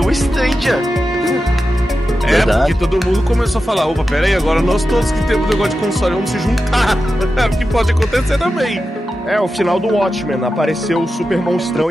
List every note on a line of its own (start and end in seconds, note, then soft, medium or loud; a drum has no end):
0.00 0.60 F1 medium
0.00 3.42 C#3 medium
0.00 3.42 G#3 medium
0.00 3.42 A#3 medium
0.00 0.33 C#4 medium
0.00 3.42 F4 medium
0.00 0.20 C#5 medium
0.00 kick loud
0.00 high conga medium
0.00 low conga medium
0.00 cabasa medium
0.21 0.32 G#4 medium
0.21 kick loud
0.21 high bongo medium
0.21 cabasa soft
0.32 0.63 D#4 loud
0.32 0.44 A#5 loud
0.32 cabasa soft
0.52 finger snap medium
0.52 high conga medium
0.52 cabasa soft
0.63 2.47 F4 loud
0.63 high bongo medium
0.63 high conga medium
0.63 low conga medium
0.63 cabasa medium
0.84 cabasa soft
0.96 1.14 C#5 medium
0.96 kick loud
0.96 cabasa soft
1.14 1.26 F4 medium
1.27 1.57 F4 medium
1.27 high conga medium
1.27 cabasa medium
1.46 1.85 A#1 medium
1.46 cabasa soft
1.58 1.88 F4 medium
1.58 finger snap medium
1.58 cabasa soft
1.77 cabasa soft
1.89 2.95 F1 medium
1.89 2.07 C#5 loud
1.89 high bongo medium
1.89 cabasa medium
2.09 2.20 G#4 medium
2.09 high bongo medium
2.09 high conga medium
2.09 cabasa soft
2.21 2.31 A#5 medium
2.21 cabasa soft
2.39 low conga medium
2.39 cabasa soft
2.52 kick loud
2.52 high conga medium
2.52 cabasa medium
2.71 kick medium
2.71 cabasa soft
2.83 3.01 C#5 medium
2.83 cabasa soft
3.02 3.41 A#1 medium
3.02 3.13 F4 loud
3.02 finger snap medium
3.02 kick medium
3.02 cabasa soft
3.14 3.44 F4 loud
3.14 low conga medium
3.14 cabasa medium
3.33 cabasa soft
3.46 3.60 G#1 medium
3.46 8.42 D#3 medium
3.46 8.42 G#3 medium
3.46 8.42 B3 medium
3.46 8.42 F#4 medium
3.46 3.76 F#4 medium
3.46 kick loud
3.46 cabasa soft
3.77 3.95 D#5 loud
3.77 high conga medium
3.77 cabasa medium
3.96 4.35 G#1 medium
3.96 4.07 G#4 medium
3.96 kick medium
3.96 cabasa soft
4.08 4.22 B3 medium
4.08 4.19 B5 loud
4.08 finger snap medium
4.08 cabasa soft
4.27 cabasa soft
4.39 5.60 D#1 medium
4.39 4.72 C#4 loud
4.39 high bongo medium
4.39 cabasa medium
4.58 high bongo medium
4.58 high conga medium
4.58 cabasa soft
4.71 5.98 D#4 loud
4.71 4.89 D#5 medium
4.71 cabasa soft
4.89 5.01 F#4 loud
4.89 high bongo medium
4.89 cabasa soft
5.02 5.32 F#4 loud
5.02 kick loud
5.02 high conga medium
5.02 low conga medium
5.02 cabasa medium
5.20 kick medium
5.20 high bongo medium
5.20 cabasa soft
5.33 5.63 F#4 medium
5.33 cabasa soft
5.52 finger snap medium
5.52 high conga medium
5.52 cabasa soft
5.64 5.82 D#5 loud
5.64 high bongo medium
5.64 high conga medium
5.64 low conga medium
5.64 cabasa medium
5.83 5.95 G#4 medium
5.83 cabasa soft
5.95 7.21 B3 loud
5.95 6.06 B5 loud
5.95 kick loud
5.95 cabasa soft
6.27 high conga medium
6.27 low conga medium
6.27 cabasa medium
6.46 6.85 G#1 medium
6.46 kick medium
6.46 cabasa soft
6.58 6.76 D#5 medium
6.58 finger snap medium
6.58 cabasa soft
6.76 6.88 F#4 medium
6.76 cabasa soft
6.89 7.83 D#1 medium
6.89 7.19 F#4 loud
6.89 high bongo medium
6.89 cabasa medium
7.08 high bongo medium
7.08 high conga medium
7.08 cabasa soft
7.21 7.51 F#4 medium
7.21 cabasa soft
7.39 low conga medium
7.39 cabasa soft
7.51 7.70 D#5 medium
7.51 kick loud
7.51 high conga medium
7.51 cabasa medium
7.70 7.82 G#4 medium
7.70 kick medium
7.70 cabasa soft
7.83 8.03 D#2 medium
7.83 7.94 B5 loud
7.83 cabasa soft
8.02 8.12 D#1 medium
8.02 finger snap medium
8.02 kick medium
8.02 cabasa soft
8.14 8.40 G#1 loud
8.14 low conga medium
8.14 cabasa medium
8.34 cabasa soft
8.44 11.82 C#3 medium
8.44 11.82 F3 medium
8.44 11.82 G#3 medium
8.44 11.82 A#3 medium
8.44 11.82 C#4 medium
8.44 8.76 F4 medium
8.44 11.82 F4 medium
8.44 11.82 F5 medium
8.48 11.82 G#4 medium
8.64 low woodblock medium
8.77 8.95 C#5 loud
8.96 9.07 G#4 medium
9.08 10.97 G#3 medium
9.08 9.19 A#5 medium
9.08 low woodblock medium
9.58 low woodblock medium
9.71 9.89 C#5 medium
9.89 10.01 F4 medium
10.02 10.32 F4 medium
10.02 low woodblock medium
10.33 10.63 F4 medium
10.52 low woodblock medium
10.64 10.82 C#5 medium
10.83 10.94 G#4 medium
10.96 11.82 A#3 loud
10.96 11.07 A#5 medium
10.96 low woodblock medium
11.46 low woodblock medium
11.59 11.76 C#5 medium
11.77 11.82 F4 medium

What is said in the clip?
o Stadia. É, Verdade. porque todo mundo começou a falar, opa, peraí, agora nós todos que temos negócio de console vamos se juntar. É o que pode acontecer também. É, o final do Watchmen. Apareceu o super monstrão